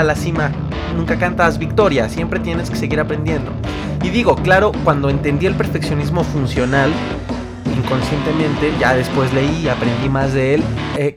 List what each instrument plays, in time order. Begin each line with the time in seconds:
Already playing: overdriven electric guitar G2 D3
0.00 picked electric bass D2
0.16 overdriven electric guitar G2 D3, floor tom
0.35 picked electric bass D2, overdriven electric guitar G2 D3, kick, snare, floor tom
0.53 picked electric bass A#1, overdriven electric guitar G2 D3, floor tom
0.71 picked electric bass D1, overdriven electric guitar D2 A2 D3, kick, floor tom
0.88 picked electric bass A1, overdriven electric guitar D2 A2, floor tom
1.06 picked electric bass C2, overdriven electric guitar D2 A2, kick, snare, floor tom
1.24 overdriven electric guitar D2 A2, floor tom
1.43 picked electric bass A1, overdriven electric guitar D2 A2, kick, floor tom
1.61 overdriven electric guitar D2 A2, floor tom
1.79 picked electric bass A1, overdriven electric guitar D2 A2, kick, snare, floor tom
1.97 picked electric bass F1, overdriven electric guitar D2 A2, floor tom
2.17 picked electric bass D1, overdriven electric guitar D2 A2, kick, floor tom
2.35 picked electric bass A1, overdriven electric guitar D2 A2, floor tom
2.54 picked electric bass C2, overdriven electric guitar D2 A2, kick, snare, floor tom
2.71 overdriven electric guitar D2 A2, floor tom
2.91 picked electric bass A1, overdriven electric guitar D2 A2, kick, floor tom
3.09 overdriven electric guitar D2 A2, floor tom
3.27 picked electric bass A1, overdriven electric guitar D2 A2, kick, snare, floor tom
3.45 picked electric bass F1, overdriven electric guitar D2 A2, floor tom
3.63 picked electric bass G1, overdriven electric guitar G2 D3 G3, kick, floor tom
3.82 picked electric bass D2, overdriven electric guitar G2 D3, floor tom
4.01 picked electric bass F2, overdriven electric guitar G2 D3, kick, snare, floor tom
4.20 overdriven electric guitar G2 D3, floor tom
4.37 picked electric bass D2, overdriven electric guitar G2 D3, kick, floor tom
4.56 overdriven electric guitar G2 D3, floor tom
4.74 picked electric bass D2, overdriven electric guitar G2 D3, kick, snare, floor tom
4.92 picked electric bass A#1, overdriven electric guitar G2 D3, floor tom
5.10 picked electric bass G1, overdriven electric guitar G2 D3, kick, floor tom
5.27 picked electric bass D2, overdriven electric guitar G2 D3, floor tom
5.47 picked electric bass F2, overdriven electric guitar G2 D3, kick, snare, floor tom
5.66 overdriven electric guitar G2 D3, floor tom
5.83 picked electric bass D2, overdriven electric guitar G2 D3, kick, floor tom
6.01 overdriven electric guitar G2 D3, floor tom
6.19 picked electric bass D2, overdriven electric guitar G2 D3, kick, snare, floor tom
6.37 picked electric bass A#1, overdriven electric guitar G2 D3, floor tom
6.56 kick, snare, crash
6.73 picked electric bass D1, overdriven electric guitar D2 A2 D3
6.92 picked electric bass G1, overdriven electric guitar G2 D3 G3, snare, open hi-hat
7.10 muted picked electric bass stroke, muted overdriven electric guitar stroke, kick
7.29 kick, snare, open hi-hat
7.65 picked electric bass D1, overdriven electric guitar D2 A2, snare, open hi-hat
7.83 picked electric bass D1, overdriven electric guitar D2 A2 D3
8.01 picked electric bass C2, overdriven electric guitar C3 G3 C4, kick, snare, open hi-hat
8.18 picked electric bass C2, overdriven electric guitar C3 G3 C4
8.38 picked electric bass A1, overdriven electric guitar A2 E3 A3, snare, open hi-hat
8.55 picked electric bass G1, overdriven electric guitar G2 D3 G3, kick
8.72 picked electric bass E1, overdriven electric guitar E2 B2 E3, kick, open hi-hat
8.76 snare
9.09 picked electric bass F1, overdriven electric guitar F2 C3 F3, open hi-hat
9.13 snare
9.28 picked electric bass D1, overdriven electric guitar D2 A2 D3
9.48 kick, snare, open hi-hat
9.64 picked electric bass D1, overdriven electric guitar D2 A2 D3
9.83 picked electric bass G1, overdriven electric guitar G2 D3 G3, snare, open hi-hat
10.03 muted picked electric bass stroke, muted overdriven electric guitar stroke, kick
10.21 kick, snare, open hi-hat
10.57 picked electric bass D1, overdriven electric guitar D2 A2, snare, open hi-hat
10.77 picked electric bass D1, overdriven electric guitar D2 A2 D3
10.93 overdriven electric guitar C3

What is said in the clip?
a la cima, nunca cantas victoria, siempre tienes que seguir aprendiendo. Y digo, claro, cuando entendí el perfeccionismo funcional, inconscientemente, ya después leí, aprendí más de él, eh,